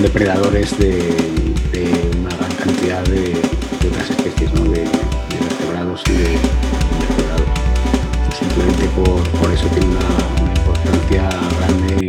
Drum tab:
CC |--------------------------------|--------------------------------|--------------------------------|--------------------------------|
RD |x---x---x---x---x---x---x---x---|x---x---x---x---x---x---xxxx----|x---x---x---x---x---x---x---x---|x---x---x---x---x---x-----------|
SD |--o---o-o---o-o---o-o-o-o-------|------o-o---------o-o-o-oooo----|--o---o-o---o-o---o-o-o-o-------|------o-o---------o-o-o---------|
BD |o---------o-----o-----------o-o-|o-o-------o-o-------------------|o---------o-----o-----------o-o-|o-o-------o-o-------------------|

CC |x-------------------------------|--------------------------------|--------------------------------|--------------------------------|
RD |x---x---x---x---x---x---x---x---|x---x---x---x---x---x---xxxx----|x---x---x---x---x---x---x---x---|x---x---x---x---x---x---x-x-x---|
SD |--o---o-o---o-o---o-o-o-o-------|------o-o---------o-o-o-oooo----|--o---o-o---o-o---o-o-o-o-------|------o-o---------o-o-o-o-----o-|
BD |o---------o-----o-----------o-o-|o-o-------o-o-------------------|o---------o-----o-----------o-o-|o-o-------o-o-------------------|